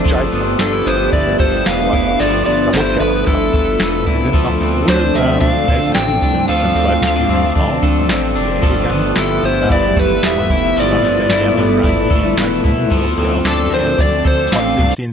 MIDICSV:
0, 0, Header, 1, 6, 480
1, 0, Start_track
1, 0, Tempo, 535714
1, 50, Time_signature, 4, 2, 24, 8
1, 13400, End_track
2, 0, Start_track
2, 0, Title_t, "Electric slide guitar"
2, 0, Program_c, 0, 29
2, 546, Note_on_c, 0, 69, 100
2, 778, Note_on_c, 0, 72, 87
2, 785, Note_off_c, 0, 69, 0
2, 1009, Note_off_c, 0, 72, 0
2, 1013, Note_on_c, 0, 74, 99
2, 1251, Note_off_c, 0, 74, 0
2, 1254, Note_on_c, 0, 72, 93
2, 1492, Note_on_c, 0, 77, 110
2, 1500, Note_off_c, 0, 72, 0
2, 1970, Note_on_c, 0, 74, 100
2, 1986, Note_off_c, 0, 77, 0
2, 2195, Note_off_c, 0, 74, 0
2, 2206, Note_on_c, 0, 74, 93
2, 2446, Note_on_c, 0, 72, 92
2, 2455, Note_off_c, 0, 74, 0
2, 2671, Note_off_c, 0, 72, 0
2, 2693, Note_on_c, 0, 71, 83
2, 2930, Note_off_c, 0, 71, 0
2, 2934, Note_on_c, 0, 69, 75
2, 3616, Note_off_c, 0, 69, 0
2, 4389, Note_on_c, 0, 72, 91
2, 4619, Note_on_c, 0, 76, 82
2, 4627, Note_off_c, 0, 72, 0
2, 4846, Note_off_c, 0, 76, 0
2, 4850, Note_on_c, 0, 77, 104
2, 5325, Note_off_c, 0, 77, 0
2, 5328, Note_on_c, 0, 79, 112
2, 5776, Note_off_c, 0, 79, 0
2, 5811, Note_on_c, 0, 77, 97
2, 6735, Note_off_c, 0, 77, 0
2, 8227, Note_on_c, 0, 69, 93
2, 8443, Note_off_c, 0, 69, 0
2, 8469, Note_on_c, 0, 72, 87
2, 8684, Note_off_c, 0, 72, 0
2, 8709, Note_on_c, 0, 74, 100
2, 8947, Note_off_c, 0, 74, 0
2, 8954, Note_on_c, 0, 71, 88
2, 9189, Note_off_c, 0, 71, 0
2, 9196, Note_on_c, 0, 76, 112
2, 9674, Note_on_c, 0, 74, 98
2, 9677, Note_off_c, 0, 76, 0
2, 11067, Note_off_c, 0, 74, 0
2, 12065, Note_on_c, 0, 69, 97
2, 12282, Note_off_c, 0, 69, 0
2, 12311, Note_on_c, 0, 72, 85
2, 12548, Note_off_c, 0, 72, 0
2, 12549, Note_on_c, 0, 74, 102
2, 12786, Note_off_c, 0, 74, 0
2, 12790, Note_on_c, 0, 72, 88
2, 13024, Note_on_c, 0, 77, 111
2, 13027, Note_off_c, 0, 72, 0
2, 13400, Note_off_c, 0, 77, 0
2, 13400, End_track
3, 0, Start_track
3, 0, Title_t, "Clean electric guitar"
3, 0, Program_c, 1, 27
3, 0, Note_on_c, 1, 60, 57
3, 0, Note_on_c, 1, 62, 66
3, 41, Note_on_c, 1, 53, 90
3, 48, Note_on_c, 1, 69, 75
3, 96, Note_off_c, 1, 60, 0
3, 285, Note_on_c, 1, 59, 63
3, 524, Note_off_c, 1, 62, 0
3, 527, Note_on_c, 1, 62, 59
3, 649, Note_off_c, 1, 62, 0
3, 649, Note_on_c, 1, 64, 52
3, 760, Note_off_c, 1, 59, 0
3, 771, Note_on_c, 1, 59, 61
3, 997, Note_off_c, 1, 64, 0
3, 1008, Note_on_c, 1, 64, 68
3, 1244, Note_off_c, 1, 69, 0
3, 1247, Note_on_c, 1, 69, 69
3, 1477, Note_off_c, 1, 59, 0
3, 1488, Note_on_c, 1, 59, 64
3, 1717, Note_off_c, 1, 64, 0
3, 1727, Note_on_c, 1, 64, 61
3, 1965, Note_off_c, 1, 53, 0
3, 1969, Note_on_c, 1, 53, 92
3, 1970, Note_off_c, 1, 69, 0
3, 1974, Note_on_c, 1, 69, 71
3, 2193, Note_off_c, 1, 59, 0
3, 2203, Note_on_c, 1, 59, 60
3, 2433, Note_off_c, 1, 64, 0
3, 2444, Note_on_c, 1, 64, 63
3, 2671, Note_off_c, 1, 59, 0
3, 2682, Note_on_c, 1, 59, 57
3, 2915, Note_off_c, 1, 64, 0
3, 2926, Note_on_c, 1, 64, 64
3, 3161, Note_off_c, 1, 69, 0
3, 3164, Note_on_c, 1, 69, 60
3, 3392, Note_off_c, 1, 59, 0
3, 3403, Note_on_c, 1, 59, 62
3, 3631, Note_off_c, 1, 64, 0
3, 3642, Note_on_c, 1, 64, 58
3, 3880, Note_off_c, 1, 53, 0
3, 3883, Note_on_c, 1, 53, 87
3, 3887, Note_off_c, 1, 69, 0
3, 3891, Note_on_c, 1, 69, 72
3, 3934, Note_off_c, 1, 64, 0
3, 3935, Note_off_c, 1, 59, 0
3, 4125, Note_on_c, 1, 60, 59
3, 4366, Note_on_c, 1, 62, 63
3, 4593, Note_off_c, 1, 60, 0
3, 4604, Note_on_c, 1, 60, 61
3, 4845, Note_off_c, 1, 62, 0
3, 4849, Note_on_c, 1, 62, 60
3, 5085, Note_off_c, 1, 69, 0
3, 5088, Note_on_c, 1, 69, 68
3, 5321, Note_off_c, 1, 60, 0
3, 5332, Note_on_c, 1, 60, 60
3, 5571, Note_off_c, 1, 62, 0
3, 5574, Note_on_c, 1, 62, 62
3, 5809, Note_off_c, 1, 53, 0
3, 5812, Note_on_c, 1, 53, 93
3, 5816, Note_off_c, 1, 69, 0
3, 5820, Note_on_c, 1, 69, 68
3, 6045, Note_off_c, 1, 60, 0
3, 6056, Note_on_c, 1, 60, 61
3, 6282, Note_off_c, 1, 60, 0
3, 6290, Note_off_c, 1, 62, 0
3, 6293, Note_on_c, 1, 60, 67
3, 6413, Note_off_c, 1, 60, 0
3, 6413, Note_on_c, 1, 62, 53
3, 6534, Note_on_c, 1, 60, 62
3, 6758, Note_off_c, 1, 62, 0
3, 6768, Note_on_c, 1, 62, 64
3, 7009, Note_off_c, 1, 69, 0
3, 7013, Note_on_c, 1, 69, 67
3, 7239, Note_off_c, 1, 60, 0
3, 7249, Note_on_c, 1, 60, 62
3, 7482, Note_off_c, 1, 62, 0
3, 7485, Note_on_c, 1, 62, 64
3, 7722, Note_off_c, 1, 53, 0
3, 7726, Note_on_c, 1, 53, 80
3, 7729, Note_off_c, 1, 69, 0
3, 7732, Note_on_c, 1, 69, 76
3, 7778, Note_off_c, 1, 60, 0
3, 7965, Note_on_c, 1, 59, 63
3, 8203, Note_off_c, 1, 62, 0
3, 8207, Note_on_c, 1, 64, 63
3, 8439, Note_off_c, 1, 59, 0
3, 8449, Note_on_c, 1, 59, 62
3, 8678, Note_off_c, 1, 64, 0
3, 8689, Note_on_c, 1, 64, 63
3, 8925, Note_off_c, 1, 69, 0
3, 8929, Note_on_c, 1, 69, 64
3, 9160, Note_off_c, 1, 59, 0
3, 9170, Note_on_c, 1, 59, 64
3, 9402, Note_off_c, 1, 64, 0
3, 9413, Note_on_c, 1, 64, 67
3, 9646, Note_off_c, 1, 53, 0
3, 9650, Note_on_c, 1, 53, 89
3, 9652, Note_off_c, 1, 69, 0
3, 9655, Note_on_c, 1, 69, 73
3, 9881, Note_off_c, 1, 59, 0
3, 9892, Note_on_c, 1, 59, 59
3, 10119, Note_off_c, 1, 64, 0
3, 10130, Note_on_c, 1, 64, 69
3, 10358, Note_off_c, 1, 59, 0
3, 10369, Note_on_c, 1, 59, 59
3, 10597, Note_off_c, 1, 64, 0
3, 10608, Note_on_c, 1, 64, 62
3, 10842, Note_off_c, 1, 69, 0
3, 10846, Note_on_c, 1, 69, 64
3, 11074, Note_off_c, 1, 59, 0
3, 11085, Note_on_c, 1, 59, 61
3, 11315, Note_off_c, 1, 64, 0
3, 11326, Note_on_c, 1, 64, 62
3, 11561, Note_off_c, 1, 53, 0
3, 11564, Note_on_c, 1, 53, 80
3, 11567, Note_off_c, 1, 69, 0
3, 11570, Note_on_c, 1, 69, 71
3, 11616, Note_off_c, 1, 59, 0
3, 11616, Note_off_c, 1, 64, 0
3, 11804, Note_on_c, 1, 60, 61
3, 12044, Note_on_c, 1, 62, 65
3, 12271, Note_off_c, 1, 60, 0
3, 12281, Note_on_c, 1, 60, 58
3, 12523, Note_off_c, 1, 62, 0
3, 12527, Note_on_c, 1, 62, 65
3, 12764, Note_off_c, 1, 69, 0
3, 12767, Note_on_c, 1, 69, 71
3, 12994, Note_off_c, 1, 60, 0
3, 13005, Note_on_c, 1, 60, 66
3, 13245, Note_off_c, 1, 62, 0
3, 13249, Note_on_c, 1, 62, 60
3, 13400, Note_off_c, 1, 53, 0
3, 13400, Note_off_c, 1, 60, 0
3, 13400, Note_off_c, 1, 62, 0
3, 13400, Note_off_c, 1, 69, 0
3, 13400, End_track
4, 0, Start_track
4, 0, Title_t, "Ambient pad"
4, 0, Program_c, 2, 92
4, 0, Note_on_c, 2, 53, 73
4, 0, Note_on_c, 2, 57, 65
4, 35, Note_on_c, 2, 67, 84
4, 36, Note_on_c, 2, 59, 66
4, 39, Note_on_c, 2, 62, 73
4, 1943, Note_off_c, 2, 67, 0
4, 1970, Note_on_c, 2, 69, 87
4, 3847, Note_off_c, 2, 59, 0
4, 3849, Note_off_c, 2, 62, 0
4, 3853, Note_off_c, 2, 57, 0
4, 3894, Note_on_c, 2, 57, 70
4, 3898, Note_on_c, 2, 60, 64
4, 3898, Note_on_c, 2, 62, 68
4, 7692, Note_off_c, 2, 53, 0
4, 7694, Note_off_c, 2, 69, 0
4, 7697, Note_off_c, 2, 57, 0
4, 7698, Note_off_c, 2, 62, 0
4, 7699, Note_off_c, 2, 60, 0
4, 7727, Note_on_c, 2, 67, 80
4, 7729, Note_on_c, 2, 53, 74
4, 7730, Note_on_c, 2, 59, 73
4, 7733, Note_on_c, 2, 64, 69
4, 7735, Note_on_c, 2, 57, 65
4, 9630, Note_off_c, 2, 67, 0
4, 9648, Note_on_c, 2, 69, 86
4, 11534, Note_off_c, 2, 53, 0
4, 11534, Note_off_c, 2, 59, 0
4, 11536, Note_off_c, 2, 64, 0
4, 11537, Note_off_c, 2, 57, 0
4, 11550, Note_off_c, 2, 69, 0
4, 11571, Note_on_c, 2, 53, 83
4, 11574, Note_on_c, 2, 57, 72
4, 11576, Note_on_c, 2, 62, 74
4, 11579, Note_on_c, 2, 60, 68
4, 11579, Note_on_c, 2, 69, 83
4, 13400, Note_off_c, 2, 53, 0
4, 13400, Note_off_c, 2, 57, 0
4, 13400, Note_off_c, 2, 60, 0
4, 13400, Note_off_c, 2, 62, 0
4, 13400, Note_off_c, 2, 69, 0
4, 13400, End_track
5, 0, Start_track
5, 0, Title_t, "Analog synth bass"
5, 0, Program_c, 3, 38
5, 51, Note_on_c, 3, 31, 98
5, 262, Note_off_c, 3, 31, 0
5, 293, Note_on_c, 3, 31, 96
5, 503, Note_off_c, 3, 31, 0
5, 531, Note_on_c, 3, 31, 92
5, 742, Note_off_c, 3, 31, 0
5, 775, Note_on_c, 3, 31, 98
5, 984, Note_off_c, 3, 31, 0
5, 1010, Note_on_c, 3, 31, 111
5, 1222, Note_off_c, 3, 31, 0
5, 1249, Note_on_c, 3, 31, 95
5, 1461, Note_off_c, 3, 31, 0
5, 1497, Note_on_c, 3, 28, 106
5, 1705, Note_off_c, 3, 28, 0
5, 1731, Note_on_c, 3, 29, 89
5, 1942, Note_off_c, 3, 29, 0
5, 1975, Note_on_c, 3, 31, 107
5, 2184, Note_off_c, 3, 31, 0
5, 2214, Note_on_c, 3, 31, 93
5, 2424, Note_off_c, 3, 31, 0
5, 2452, Note_on_c, 3, 31, 102
5, 2663, Note_off_c, 3, 31, 0
5, 2691, Note_on_c, 3, 31, 99
5, 2902, Note_off_c, 3, 31, 0
5, 2928, Note_on_c, 3, 31, 100
5, 3140, Note_off_c, 3, 31, 0
5, 3167, Note_on_c, 3, 31, 98
5, 3380, Note_off_c, 3, 31, 0
5, 3413, Note_on_c, 3, 28, 92
5, 3623, Note_off_c, 3, 28, 0
5, 3649, Note_on_c, 3, 36, 92
5, 3861, Note_off_c, 3, 36, 0
5, 3888, Note_on_c, 3, 38, 106
5, 4101, Note_off_c, 3, 38, 0
5, 4129, Note_on_c, 3, 38, 99
5, 4341, Note_off_c, 3, 38, 0
5, 4377, Note_on_c, 3, 38, 91
5, 4585, Note_off_c, 3, 38, 0
5, 4616, Note_on_c, 3, 38, 102
5, 4825, Note_off_c, 3, 38, 0
5, 4853, Note_on_c, 3, 38, 106
5, 5063, Note_off_c, 3, 38, 0
5, 5092, Note_on_c, 3, 38, 92
5, 5303, Note_off_c, 3, 38, 0
5, 5335, Note_on_c, 3, 33, 92
5, 5544, Note_off_c, 3, 33, 0
5, 5574, Note_on_c, 3, 36, 98
5, 5784, Note_off_c, 3, 36, 0
5, 5814, Note_on_c, 3, 38, 90
5, 6024, Note_off_c, 3, 38, 0
5, 6049, Note_on_c, 3, 38, 96
5, 6261, Note_off_c, 3, 38, 0
5, 6290, Note_on_c, 3, 38, 99
5, 6501, Note_off_c, 3, 38, 0
5, 6530, Note_on_c, 3, 38, 110
5, 6741, Note_off_c, 3, 38, 0
5, 6772, Note_on_c, 3, 38, 98
5, 6983, Note_off_c, 3, 38, 0
5, 7015, Note_on_c, 3, 38, 95
5, 7253, Note_on_c, 3, 33, 94
5, 7267, Note_off_c, 3, 38, 0
5, 7495, Note_on_c, 3, 29, 85
5, 7508, Note_off_c, 3, 33, 0
5, 7704, Note_off_c, 3, 29, 0
5, 7732, Note_on_c, 3, 31, 97
5, 7943, Note_off_c, 3, 31, 0
5, 7972, Note_on_c, 3, 31, 87
5, 8183, Note_off_c, 3, 31, 0
5, 8215, Note_on_c, 3, 31, 99
5, 8424, Note_off_c, 3, 31, 0
5, 8450, Note_on_c, 3, 31, 104
5, 8662, Note_off_c, 3, 31, 0
5, 8688, Note_on_c, 3, 31, 98
5, 8900, Note_off_c, 3, 31, 0
5, 8931, Note_on_c, 3, 31, 94
5, 9142, Note_off_c, 3, 31, 0
5, 9169, Note_on_c, 3, 28, 101
5, 9381, Note_off_c, 3, 28, 0
5, 9406, Note_on_c, 3, 29, 103
5, 9619, Note_off_c, 3, 29, 0
5, 9646, Note_on_c, 3, 31, 103
5, 9859, Note_off_c, 3, 31, 0
5, 9884, Note_on_c, 3, 31, 99
5, 10098, Note_off_c, 3, 31, 0
5, 10124, Note_on_c, 3, 31, 91
5, 10338, Note_off_c, 3, 31, 0
5, 10368, Note_on_c, 3, 31, 101
5, 10580, Note_off_c, 3, 31, 0
5, 10609, Note_on_c, 3, 31, 105
5, 10821, Note_off_c, 3, 31, 0
5, 10847, Note_on_c, 3, 31, 99
5, 11060, Note_off_c, 3, 31, 0
5, 11091, Note_on_c, 3, 28, 97
5, 11302, Note_off_c, 3, 28, 0
5, 11330, Note_on_c, 3, 36, 101
5, 11542, Note_off_c, 3, 36, 0
5, 11570, Note_on_c, 3, 38, 98
5, 11781, Note_off_c, 3, 38, 0
5, 11807, Note_on_c, 3, 38, 107
5, 12020, Note_off_c, 3, 38, 0
5, 12049, Note_on_c, 3, 38, 98
5, 12261, Note_off_c, 3, 38, 0
5, 12288, Note_on_c, 3, 38, 109
5, 12500, Note_off_c, 3, 38, 0
5, 12534, Note_on_c, 3, 38, 102
5, 12744, Note_off_c, 3, 38, 0
5, 12771, Note_on_c, 3, 38, 95
5, 12982, Note_off_c, 3, 38, 0
5, 13007, Note_on_c, 3, 33, 96
5, 13220, Note_off_c, 3, 33, 0
5, 13252, Note_on_c, 3, 36, 95
5, 13400, Note_off_c, 3, 36, 0
5, 13400, End_track
6, 0, Start_track
6, 0, Title_t, "Drums"
6, 49, Note_on_c, 9, 51, 52
6, 50, Note_on_c, 9, 36, 122
6, 138, Note_off_c, 9, 51, 0
6, 140, Note_off_c, 9, 36, 0
6, 290, Note_on_c, 9, 51, 49
6, 379, Note_off_c, 9, 51, 0
6, 528, Note_on_c, 9, 54, 64
6, 529, Note_on_c, 9, 38, 106
6, 532, Note_on_c, 9, 51, 57
6, 617, Note_off_c, 9, 54, 0
6, 619, Note_off_c, 9, 38, 0
6, 621, Note_off_c, 9, 51, 0
6, 775, Note_on_c, 9, 51, 36
6, 865, Note_off_c, 9, 51, 0
6, 1011, Note_on_c, 9, 36, 84
6, 1011, Note_on_c, 9, 51, 61
6, 1100, Note_off_c, 9, 36, 0
6, 1100, Note_off_c, 9, 51, 0
6, 1248, Note_on_c, 9, 51, 46
6, 1250, Note_on_c, 9, 36, 97
6, 1338, Note_off_c, 9, 51, 0
6, 1339, Note_off_c, 9, 36, 0
6, 1489, Note_on_c, 9, 38, 124
6, 1489, Note_on_c, 9, 54, 67
6, 1492, Note_on_c, 9, 51, 61
6, 1578, Note_off_c, 9, 38, 0
6, 1579, Note_off_c, 9, 54, 0
6, 1582, Note_off_c, 9, 51, 0
6, 1731, Note_on_c, 9, 36, 79
6, 1734, Note_on_c, 9, 51, 43
6, 1820, Note_off_c, 9, 36, 0
6, 1824, Note_off_c, 9, 51, 0
6, 1974, Note_on_c, 9, 51, 52
6, 2063, Note_off_c, 9, 51, 0
6, 2210, Note_on_c, 9, 51, 48
6, 2300, Note_off_c, 9, 51, 0
6, 2451, Note_on_c, 9, 54, 66
6, 2453, Note_on_c, 9, 38, 102
6, 2455, Note_on_c, 9, 51, 64
6, 2541, Note_off_c, 9, 54, 0
6, 2542, Note_off_c, 9, 38, 0
6, 2545, Note_off_c, 9, 51, 0
6, 2693, Note_on_c, 9, 51, 40
6, 2782, Note_off_c, 9, 51, 0
6, 2929, Note_on_c, 9, 36, 88
6, 2930, Note_on_c, 9, 51, 60
6, 3019, Note_off_c, 9, 36, 0
6, 3020, Note_off_c, 9, 51, 0
6, 3165, Note_on_c, 9, 51, 43
6, 3168, Note_on_c, 9, 36, 89
6, 3255, Note_off_c, 9, 51, 0
6, 3258, Note_off_c, 9, 36, 0
6, 3403, Note_on_c, 9, 38, 127
6, 3404, Note_on_c, 9, 54, 70
6, 3407, Note_on_c, 9, 51, 64
6, 3493, Note_off_c, 9, 38, 0
6, 3493, Note_off_c, 9, 54, 0
6, 3496, Note_off_c, 9, 51, 0
6, 3647, Note_on_c, 9, 51, 37
6, 3648, Note_on_c, 9, 36, 88
6, 3737, Note_off_c, 9, 51, 0
6, 3738, Note_off_c, 9, 36, 0
6, 3887, Note_on_c, 9, 36, 118
6, 3887, Note_on_c, 9, 51, 51
6, 3977, Note_off_c, 9, 36, 0
6, 3977, Note_off_c, 9, 51, 0
6, 4126, Note_on_c, 9, 51, 49
6, 4216, Note_off_c, 9, 51, 0
6, 4370, Note_on_c, 9, 54, 70
6, 4372, Note_on_c, 9, 38, 119
6, 4374, Note_on_c, 9, 51, 59
6, 4460, Note_off_c, 9, 54, 0
6, 4461, Note_off_c, 9, 38, 0
6, 4464, Note_off_c, 9, 51, 0
6, 4614, Note_on_c, 9, 51, 38
6, 4704, Note_off_c, 9, 51, 0
6, 4851, Note_on_c, 9, 36, 89
6, 4851, Note_on_c, 9, 51, 61
6, 4941, Note_off_c, 9, 36, 0
6, 4941, Note_off_c, 9, 51, 0
6, 5091, Note_on_c, 9, 51, 42
6, 5093, Note_on_c, 9, 36, 100
6, 5180, Note_off_c, 9, 51, 0
6, 5182, Note_off_c, 9, 36, 0
6, 5329, Note_on_c, 9, 38, 127
6, 5330, Note_on_c, 9, 54, 71
6, 5333, Note_on_c, 9, 51, 62
6, 5419, Note_off_c, 9, 38, 0
6, 5419, Note_off_c, 9, 54, 0
6, 5423, Note_off_c, 9, 51, 0
6, 5574, Note_on_c, 9, 36, 82
6, 5575, Note_on_c, 9, 51, 41
6, 5663, Note_off_c, 9, 36, 0
6, 5665, Note_off_c, 9, 51, 0
6, 5814, Note_on_c, 9, 51, 53
6, 5904, Note_off_c, 9, 51, 0
6, 6055, Note_on_c, 9, 51, 50
6, 6144, Note_off_c, 9, 51, 0
6, 6293, Note_on_c, 9, 54, 67
6, 6295, Note_on_c, 9, 38, 112
6, 6297, Note_on_c, 9, 51, 64
6, 6383, Note_off_c, 9, 54, 0
6, 6385, Note_off_c, 9, 38, 0
6, 6387, Note_off_c, 9, 51, 0
6, 6541, Note_on_c, 9, 51, 38
6, 6630, Note_off_c, 9, 51, 0
6, 6773, Note_on_c, 9, 36, 86
6, 6775, Note_on_c, 9, 51, 59
6, 6863, Note_off_c, 9, 36, 0
6, 6864, Note_off_c, 9, 51, 0
6, 7013, Note_on_c, 9, 36, 102
6, 7013, Note_on_c, 9, 51, 41
6, 7102, Note_off_c, 9, 51, 0
6, 7103, Note_off_c, 9, 36, 0
6, 7252, Note_on_c, 9, 38, 119
6, 7252, Note_on_c, 9, 54, 69
6, 7255, Note_on_c, 9, 51, 65
6, 7341, Note_off_c, 9, 38, 0
6, 7342, Note_off_c, 9, 54, 0
6, 7345, Note_off_c, 9, 51, 0
6, 7495, Note_on_c, 9, 51, 42
6, 7585, Note_off_c, 9, 51, 0
6, 7731, Note_on_c, 9, 36, 118
6, 7731, Note_on_c, 9, 51, 54
6, 7820, Note_off_c, 9, 36, 0
6, 7821, Note_off_c, 9, 51, 0
6, 7967, Note_on_c, 9, 51, 48
6, 8056, Note_off_c, 9, 51, 0
6, 8203, Note_on_c, 9, 54, 73
6, 8205, Note_on_c, 9, 38, 113
6, 8207, Note_on_c, 9, 51, 62
6, 8293, Note_off_c, 9, 54, 0
6, 8294, Note_off_c, 9, 38, 0
6, 8297, Note_off_c, 9, 51, 0
6, 8449, Note_on_c, 9, 51, 37
6, 8539, Note_off_c, 9, 51, 0
6, 8687, Note_on_c, 9, 51, 57
6, 8688, Note_on_c, 9, 36, 87
6, 8777, Note_off_c, 9, 51, 0
6, 8778, Note_off_c, 9, 36, 0
6, 8926, Note_on_c, 9, 51, 45
6, 8929, Note_on_c, 9, 36, 92
6, 9016, Note_off_c, 9, 51, 0
6, 9019, Note_off_c, 9, 36, 0
6, 9167, Note_on_c, 9, 38, 124
6, 9168, Note_on_c, 9, 54, 69
6, 9171, Note_on_c, 9, 51, 65
6, 9257, Note_off_c, 9, 38, 0
6, 9257, Note_off_c, 9, 54, 0
6, 9260, Note_off_c, 9, 51, 0
6, 9408, Note_on_c, 9, 36, 78
6, 9408, Note_on_c, 9, 51, 42
6, 9498, Note_off_c, 9, 36, 0
6, 9498, Note_off_c, 9, 51, 0
6, 9647, Note_on_c, 9, 51, 54
6, 9737, Note_off_c, 9, 51, 0
6, 9884, Note_on_c, 9, 51, 47
6, 9973, Note_off_c, 9, 51, 0
6, 10120, Note_on_c, 9, 54, 66
6, 10121, Note_on_c, 9, 38, 108
6, 10124, Note_on_c, 9, 51, 63
6, 10210, Note_off_c, 9, 54, 0
6, 10211, Note_off_c, 9, 38, 0
6, 10213, Note_off_c, 9, 51, 0
6, 10369, Note_on_c, 9, 51, 39
6, 10458, Note_off_c, 9, 51, 0
6, 10603, Note_on_c, 9, 51, 64
6, 10606, Note_on_c, 9, 36, 81
6, 10693, Note_off_c, 9, 51, 0
6, 10696, Note_off_c, 9, 36, 0
6, 10842, Note_on_c, 9, 51, 43
6, 10847, Note_on_c, 9, 36, 102
6, 10932, Note_off_c, 9, 51, 0
6, 10937, Note_off_c, 9, 36, 0
6, 11088, Note_on_c, 9, 38, 127
6, 11089, Note_on_c, 9, 54, 71
6, 11092, Note_on_c, 9, 51, 60
6, 11178, Note_off_c, 9, 38, 0
6, 11179, Note_off_c, 9, 54, 0
6, 11182, Note_off_c, 9, 51, 0
6, 11331, Note_on_c, 9, 36, 86
6, 11333, Note_on_c, 9, 51, 38
6, 11420, Note_off_c, 9, 36, 0
6, 11422, Note_off_c, 9, 51, 0
6, 11570, Note_on_c, 9, 36, 114
6, 11571, Note_on_c, 9, 49, 107
6, 11572, Note_on_c, 9, 51, 53
6, 11660, Note_off_c, 9, 36, 0
6, 11660, Note_off_c, 9, 49, 0
6, 11661, Note_off_c, 9, 51, 0
6, 11816, Note_on_c, 9, 51, 53
6, 11905, Note_off_c, 9, 51, 0
6, 12051, Note_on_c, 9, 54, 72
6, 12052, Note_on_c, 9, 38, 108
6, 12055, Note_on_c, 9, 51, 65
6, 12140, Note_off_c, 9, 54, 0
6, 12142, Note_off_c, 9, 38, 0
6, 12144, Note_off_c, 9, 51, 0
6, 12300, Note_on_c, 9, 51, 39
6, 12390, Note_off_c, 9, 51, 0
6, 12531, Note_on_c, 9, 36, 90
6, 12531, Note_on_c, 9, 51, 62
6, 12620, Note_off_c, 9, 51, 0
6, 12621, Note_off_c, 9, 36, 0
6, 12770, Note_on_c, 9, 36, 100
6, 12771, Note_on_c, 9, 51, 44
6, 12860, Note_off_c, 9, 36, 0
6, 12861, Note_off_c, 9, 51, 0
6, 13012, Note_on_c, 9, 38, 119
6, 13013, Note_on_c, 9, 54, 73
6, 13016, Note_on_c, 9, 51, 64
6, 13102, Note_off_c, 9, 38, 0
6, 13102, Note_off_c, 9, 54, 0
6, 13105, Note_off_c, 9, 51, 0
6, 13251, Note_on_c, 9, 36, 94
6, 13255, Note_on_c, 9, 51, 41
6, 13341, Note_off_c, 9, 36, 0
6, 13345, Note_off_c, 9, 51, 0
6, 13400, End_track
0, 0, End_of_file